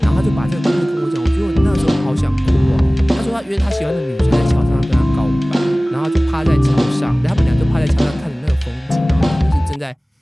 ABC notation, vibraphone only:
X:1
M:4/4
L:1/8
Q:"Swing 16ths" 1/4=98
K:F
V:1 name="Vibraphone"
C2 F E2 D2 C- | C3 z4 z | C2 F E2 D2 B,- | B,3 z4 z |]